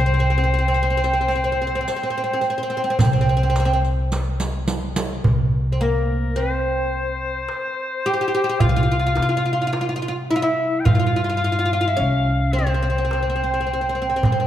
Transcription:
Already playing: upright bass C2, clarinet C5
0.06 oud C4
0.14 oud C4
0.19 oud C4, riq, darbuka ka
0.30 oud C4
0.38 oud C4
0.44 oud C4
0.54 oud C4
0.59 oud C4
0.68 oud C4
0.74 oud C4, riq
0.83 oud C4
0.90 oud C4
0.97 oud C4
1.03 oud C4, riq, darbuka ka
1.13 oud C4
1.21 oud C4
1.28 oud C4, riq, darbuka ka
1.35 oud C4
1.44 oud C4
1.52 oud C4
1.62 oud C4
1.67 oud C4
1.75 oud C4
1.81 oud C4
1.88 oud C4, riq
1.96 oud C4
2.03 oud C4
2.10 oud C4
2.18 oud C4
2.24 oud C4
2.33 oud C4
2.41 oud C4, riq, darbuka ka
2.50 oud C4
2.58 oud C4
2.63 oud C4
2.70 oud C4
2.77 oud C4
2.84 oud C4
2.90 oud C4
2.99 upright bass C2, oud C4, riq, darbuka dum
3.05 oud C4
3.13 oud C4
3.21 oud C4
3.29 oud C4
3.37 oud C4
3.43 oud C4
3.50 oud C4
3.56 oud C4, riq, darbuka tek
3.65 oud C4
3.73 oud C4
3.85 riq, darbuka ka
4.12 riq, darbuka tek
4.40 riq
4.68 riq
4.96 riq
5.24 upright bass C2, darbuka dum
5.72 oud C4
5.81 oud A#3, clarinet A#4
6.36 oud C4, clarinet C5
6.94 darbuka ka
7.49 darbuka tek
8.05 oud G4, darbuka ka
8.14 oud G4
8.21 oud G4
8.28 oud G4
8.35 oud G4
8.44 oud G4
8.49 oud G4
8.60 upright bass C2, oud F4, clarinet F5, darbuka dum
8.69 oud F4
8.76 oud F4
8.83 oud F4
8.92 oud F4
8.99 oud F4
9.07 oud F4
9.15 upright bass C3, oud F4, darbuka tek
9.22 oud F4
9.29 oud F4
9.37 oud F4
9.45 oud F4
9.53 oud F4
9.62 oud F4
9.67 oud F4
9.73 oud F4, darbuka tek
9.81 oud F4
9.89 oud F4
9.96 oud F4
10.02 oud F4
10.08 oud F4
10.31 oud E4, clarinet E5
10.36 oud F4
10.42 oud E4, clarinet E5
10.80 clarinet G5
10.85 upright bass G2, oud F4, clarinet F5, darbuka dum
10.95 oud F4
10.99 oud F4
11.07 oud F4
11.16 oud F4
11.24 oud F4
11.29 oud F4
11.37 oud F4
11.44 oud F4
11.52 oud F4
11.59 oud F4
11.65 oud F4
11.73 oud F4
11.81 oud F4
11.88 oud E4
11.97 upright bass C2, oud C#4
12.52 oud C4, clarinet C5
12.59 oud C4
12.67 oud C4
12.74 oud C4
12.82 oud C4
12.90 oud C4
12.98 oud C4
13.05 oud C4
13.11 oud C4, darbuka tek
13.23 oud C4
13.30 oud C4
13.36 oud C4
13.44 oud C4
13.54 oud C4
13.61 oud C4
13.67 oud C4, darbuka ka
13.73 oud C4
13.81 oud C4
13.89 oud C4
13.95 oud C4
14.02 oud C4
14.10 oud C4
14.16 oud C4
14.23 upright bass G2, oud C4, darbuka dum
14.32 oud C4
14.40 oud C4

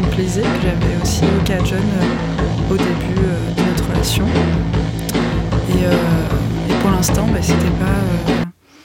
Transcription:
0.03 fingered electric bass A1, kick, open hi-hat
0.23 fingered electric bass A1
0.42 fingered electric bass A1, snare, open hi-hat
0.62 fingered electric bass A1, kick
0.81 fingered electric bass A1, kick, open hi-hat
1.01 fingered electric bass E1, kick
1.20 fingered electric bass E2, snare, open hi-hat
1.40 fingered electric bass A1, kick
1.60 fingered electric bass A1, kick, open hi-hat
1.78 fingered electric bass A1
1.99 fingered electric bass A1, snare, open hi-hat
2.18 fingered electric bass A1
2.38 fingered electric bass A1, kick, open hi-hat
2.58 fingered electric bass A1, kick
2.76 fingered electric bass A1, snare, open hi-hat
2.97 kick
3.17 fingered electric bass A1, kick, open hi-hat
3.36 fingered electric bass A1
3.55 fingered electric bass A1, snare, open hi-hat
3.75 fingered electric bass A1, kick
3.95 fingered electric bass A1, kick, open hi-hat
4.14 fingered electric bass E1, kick
4.25 snare
4.34 fingered electric bass E2, snare, open hi-hat
4.54 fingered electric bass A1, kick
4.73 fingered electric bass A1, kick, open hi-hat
4.93 fingered electric bass A1
5.12 fingered electric bass A1, snare, open hi-hat
5.32 fingered electric bass A1, kick
5.51 fingered electric bass A1, kick, open hi-hat
5.71 fingered electric bass A1, kick
5.90 fingered electric bass A1, snare, open hi-hat
6.11 kick
6.30 fingered electric bass A1, kick, open hi-hat
6.50 fingered electric bass A1
6.69 fingered electric bass A1, snare, open hi-hat
6.89 fingered electric bass A1, kick
7.08 fingered electric bass A1, kick, open hi-hat
7.28 fingered electric bass E1, kick
7.47 fingered electric bass E2, snare, open hi-hat
7.67 fingered electric bass A1, kick
7.86 fingered electric bass A1, kick, open hi-hat
8.06 fingered electric bass A1
8.26 fingered electric bass A1, snare, open hi-hat

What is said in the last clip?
me plaisait, que j'avais aussi évoquée à John au début de notre relation. Et, pour l'instant, ben, c'était pas